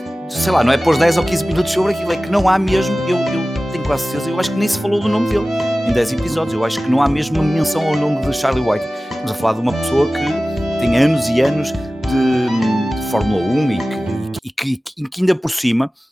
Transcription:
0.00 0.94 G3 medium
0.00 0.94 B3 soft
0.00 0.35 F#4 medium
0.06 0.63 D4 soft
0.06 shaker soft
0.35 2.69 E2 medium
0.35 1.22 E4 medium
0.35 0.83 D5 medium
0.35 shaker medium
0.63 1.50 D4 medium
0.63 shaker soft
0.81 1.28 F#5 medium
0.92 2.10 G3 soft
0.92 cross-stick medium
0.92 shaker medium
1.22 1.80 E4 soft
1.22 kick medium
1.22 shaker soft
1.26 1.53 E5 medium
1.51 2.38 D4 medium
1.51 2.37 E5 medium
1.51 kick medium
1.51 shaker medium
1.80 2.68 E4 soft
1.80 shaker soft
2.10 2.74 G3 soft
2.10 cross-stick medium
2.10 shaker medium
2.39 2.74 D4 soft
2.39 kick medium
2.39 shaker soft
2.53 shaker soft
2.68 4.72 C3 medium
2.68 3.55 E4 medium
2.68 3.14 C5 medium
2.68 kick medium
2.68 shaker medium
2.97 3.85 C4 medium
2.97 shaker soft
3.11 3.29 E5 medium
3.11 shaker medium
3.26 4.42 G3 soft
3.26 3.58 D5 medium
3.26 cross-stick medium
3.26 shaker medium
3.55 4.14 E4 medium
3.55 4.73 C5 medium
3.55 kick medium
3.55 shaker soft
3.69 shaker soft
3.84 5.30 C4 soft
3.84 kick medium
3.84 shaker medium
4.14 5.01 E4 medium
4.14 shaker soft
4.43 4.79 G3 soft
4.43 cross-stick medium
4.43 shaker medium
4.72 5.00 A2 medium
4.72 shaker soft
5.01 7.35 A2 medium
5.01 5.87 E4 medium
5.01 5.44 C5 medium
5.01 shaker medium
5.30 6.80 B3 soft
5.30 kick medium
5.30 shaker soft
5.47 5.92 E5 loud
5.59 6.76 C4 soft
5.59 cross-stick medium
5.59 shaker medium
5.88 6.46 E4 medium
5.88 6.21 D5 medium
5.88 kick medium
5.88 shaker soft
6.18 7.07 C5 medium
6.18 kick medium
6.18 shaker medium
6.47 7.34 E4 medium
6.47 shaker soft
6.62 shaker soft
6.77 7.42 C4 soft
6.77 cross-stick medium
6.77 shaker medium
7.06 7.64 B3 soft
7.06 kick medium
7.06 shaker soft
7.21 shaker soft
7.34 10.28 G3 medium
7.34 8.22 F#4 medium
7.34 7.82 D5 medium
7.34 kick medium
7.34 shaker medium
7.64 8.52 D4 medium
7.64 shaker soft
7.78 7.97 F#5 medium
7.78 shaker soft
7.93 9.10 B3 soft
7.93 8.26 E5 medium
7.93 cross-stick loud
7.93 shaker medium
8.23 8.80 F#4 medium
8.23 9.41 D5 medium
8.23 kick medium
8.23 shaker soft
8.37 shaker soft
8.52 9.39 D4 soft
8.52 kick medium
8.52 shaker medium
8.81 9.68 F#4 medium
8.81 shaker soft
8.96 shaker soft
9.10 10.27 B3 medium
9.10 cross-stick medium
9.10 shaker medium
9.40 9.97 D4 medium
9.40 shaker soft
9.55 shaker soft
9.68 12.03 E2 medium
9.68 10.57 E4 medium
9.68 10.12 D5 medium
9.68 shaker medium
9.97 10.85 D4 medium
9.97 shaker soft
10.12 10.32 F#5 medium
10.12 shaker soft
10.26 11.44 G3 soft
10.26 10.58 E5 medium
10.26 cross-stick loud
10.26 shaker medium
10.56 11.15 E4 medium
10.56 11.71 E5 medium
10.56 kick medium
10.56 shaker soft
10.72 cross-stick soft
10.86 11.73 D4 medium
10.86 kick medium
10.86 shaker medium
11.15 12.03 E4 medium
11.15 shaker soft
11.44 12.09 G3 medium
11.44 cross-stick medium
11.44 shaker medium
11.74 12.09 D4 medium
11.74 kick medium
11.74 shaker soft
12.03 14.06 C3 medium
12.03 12.91 E4 medium
12.03 12.49 G5 medium
12.03 kick loud
12.03 shaker medium
12.32 13.20 C4 medium
12.32 shaker soft
12.48 12.61 B5 medium
12.62 13.76 G3 soft
12.62 12.93 A5 medium
12.62 cross-stick loud
12.62 shaker medium
12.91 13.49 E4 medium
12.91 14.08 G5 medium
12.91 kick medium
12.91 shaker soft
13.06 cross-stick soft
13.06 shaker soft
13.21 14.14 C4 soft
13.21 kick medium
13.21 shaker medium
13.49 14.14 E4 medium
13.49 shaker soft
13.77 14.13 G3 medium
13.77 cross-stick medium
13.77 shaker medium
14.06 14.35 A2 medium
14.06 shaker soft

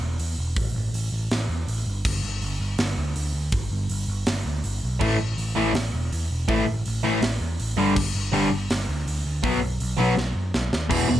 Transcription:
0.01 0.16 E1 medium
0.19 0.34 E2 medium
0.19 open hi-hat medium
0.38 0.53 E1 medium
0.56 0.71 A1 medium
0.56 kick loud
0.56 open hi-hat medium
0.75 0.90 A1 medium
0.94 1.08 A1 medium
0.94 open hi-hat medium
1.12 1.27 A1 medium
1.31 1.46 A1 medium
1.31 snare loud
1.31 open hi-hat medium
1.49 1.64 E2 medium
1.68 1.82 A1 medium
1.68 open hi-hat medium
1.87 2.01 G1 medium
2.05 2.20 G1 medium
2.05 kick loud
2.05 crash loud
2.23 2.38 G1 medium
2.42 2.56 G1 medium
2.42 open hi-hat medium
2.60 2.75 G1 medium
2.78 2.94 G1 medium
2.78 snare loud
2.78 open hi-hat medium
2.98 3.12 D2 medium
3.16 3.31 D2 medium
3.16 open hi-hat medium
3.34 3.49 D2 medium
3.52 3.67 G1 medium
3.52 kick loud
3.52 open hi-hat medium
3.71 3.86 G1 medium
3.89 4.05 G1 medium
3.89 open hi-hat medium
4.08 4.23 G1 medium
4.26 4.42 G1 medium
4.26 snare loud
4.26 open hi-hat medium
4.46 4.60 D2 medium
4.64 4.79 G1 medium
4.64 open hi-hat medium
4.84 4.98 B1 medium
5.01 5.16 A1 medium
5.01 5.16 A2 medium
5.01 5.16 E3 medium
5.01 5.16 A3 loud
5.01 kick loud
5.01 crash medium
5.20 5.34 A1 medium
5.38 5.52 A1 medium
5.38 open hi-hat medium
5.56 5.71 A1 medium
5.56 5.71 A2 medium
5.56 5.71 E3 medium
5.56 5.72 A3 medium
5.74 5.89 A1 medium
5.74 snare loud
5.74 open hi-hat medium
5.94 6.08 E1 medium
6.12 6.27 E2 medium
6.12 open hi-hat medium
6.31 6.45 E1 medium
6.49 6.63 A1 medium
6.49 6.63 A2 medium
6.49 6.64 E3 medium
6.49 6.64 A3 medium
6.49 kick loud
6.49 open hi-hat medium
6.67 6.82 A1 medium
6.86 7.01 A1 medium
6.86 open hi-hat medium
7.04 7.19 A1 medium
7.04 7.19 A2 medium
7.04 7.19 E3 medium
7.04 7.19 A3 medium
7.22 7.37 A1 medium
7.22 snare loud
7.22 open hi-hat medium
7.41 7.55 E2 medium
7.60 7.74 A1 medium
7.60 open hi-hat medium
7.78 7.92 G1 medium
7.78 7.93 G2 medium
7.78 7.93 D3 loud
7.78 7.93 G3 loud
7.96 8.11 G1 medium
7.96 kick loud
7.96 crash loud
8.15 8.29 G1 medium
8.33 8.48 G1 medium
8.33 8.48 G2 medium
8.33 8.48 D3 loud
8.33 8.48 G3 loud
8.33 open hi-hat medium
8.52 8.66 G1 medium
8.70 8.85 G1 medium
8.70 snare loud
8.70 open hi-hat medium
8.89 9.03 D2 medium
9.07 9.21 D2 medium
9.07 open hi-hat medium
9.26 9.40 D2 medium
9.44 9.58 B1 loud
9.44 9.58 B2 medium
9.44 9.59 F#3 medium
9.44 9.59 B3 loud
9.44 kick loud
9.44 open hi-hat medium
9.62 9.76 B1 medium
9.80 9.95 B1 medium
9.80 open hi-hat medium
9.98 10.13 B1 medium
9.98 10.13 B2 medium
9.98 10.14 F#3 medium
9.98 10.14 B3 loud
10.17 10.31 B1 medium
10.17 snare medium
10.36 10.50 F#2 medium
10.54 10.69 B1 medium
10.54 snare loud
10.73 10.87 D#2 medium
10.73 snare medium
10.89 11.02 E1 medium
10.89 11.07 E2 medium
10.89 11.07 B2 medium
10.89 11.08 E3 medium
10.89 kick loud
10.89 crash loud
11.08 11.19 E1 medium
11.08 11.19 E2 medium
11.08 11.19 B2 medium

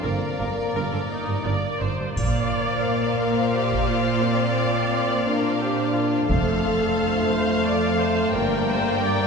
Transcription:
0.03 0.12 G1 soft
0.03 0.12 G2 soft
0.03 1.77 A#3 soft
0.03 0.21 A#4 soft
0.03 1.92 A#4 soft
0.03 1.92 D5 soft
0.39 0.47 G1 soft
0.39 0.47 G2 soft
0.39 0.47 A#4 soft
0.75 0.82 G1 soft
0.75 0.83 G2 soft
0.75 0.92 A#4 soft
0.93 1.00 G2 soft
0.93 1.00 A4 soft
0.93 1.00 A#4 soft
1.10 1.43 D#4 soft
1.28 1.35 G2 soft
1.45 1.53 G1 soft
1.45 1.53 G2 soft
1.45 1.81 D5 soft
1.81 1.88 G1 soft
1.81 1.89 G2 soft
1.81 2.16 C5 soft
1.99 2.06 G2 soft
2.16 2.82 A#1 soft
2.16 6.25 A#2 soft
2.16 4.19 A#3 medium
2.16 6.26 C5 soft
2.16 3.16 D5 soft
2.16 6.26 D5 soft
2.16 6.26 F5 soft
2.16 taiko soft
2.16 triangle soft
3.20 3.54 A#4 soft
3.54 3.88 G4 soft
3.72 taiko soft
3.89 4.23 F4 soft
4.22 5.24 C4 soft
4.22 5.27 D5 soft
5.25 6.29 D4 medium
5.25 5.61 A#4 soft
5.61 5.95 G4 soft
5.95 6.29 F4 soft
6.29 6.94 F1 soft
6.29 8.31 F2 soft
6.29 8.30 A3 medium
6.29 7.30 A4 soft
6.29 8.30 C5 soft
6.29 8.30 F5 soft
6.29 taiko soft
7.32 7.66 C5 soft
7.65 8.00 D5 soft
8.00 8.35 C5 soft
8.34 8.99 G1 soft
8.34 9.26 G2 soft
8.34 9.26 A#3 medium
8.34 8.69 A#4 soft
8.34 9.26 A#4 soft
8.34 9.26 D5 soft
8.34 9.26 G5 soft
8.68 9.03 C5 soft
9.03 9.26 D5 medium

